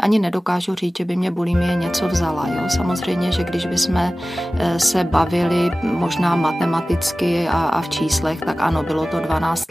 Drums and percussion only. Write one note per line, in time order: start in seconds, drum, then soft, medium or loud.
1.53 bombo low medium
1.69 bombo rim medium
1.83 bombo rim soft
2.14 bombo low medium
2.58 bombo rim soft
2.74 bombo low medium
2.89 bombo rim soft
3.03 bombo rim medium
3.32 bombo low medium
3.48 bombo rim soft
3.63 bombo rim soft
3.93 bombo low medium
4.38 bombo rim soft
4.53 bombo low medium
4.68 bombo rim soft
4.82 bombo rim medium
5.12 bombo low medium
5.27 bombo rim soft
5.42 bombo rim soft
5.73 bombo rim medium
5.73 bombo low medium
6.17 bombo rim soft
6.47 bombo rim soft
6.62 bombo rim medium
6.92 bombo low medium
7.07 bombo rim soft
7.52 bombo rim medium
7.52 bombo low medium
7.67 bombo rim soft
7.82 bombo rim soft
7.97 bombo rim soft
8.12 bombo low medium
8.27 bombo rim soft
8.42 bombo rim medium
8.71 bombo low medium
8.87 bombo rim medium
9.02 bombo rim soft
9.32 bombo rim medium
9.32 bombo low medium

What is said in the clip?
ani nedokážu říct, že by mě bulimie něco vzala. Jo? Samozřejmě, že když bychom eh, se bavili možná matematicky a, a v číslech, tak ano, bylo to 12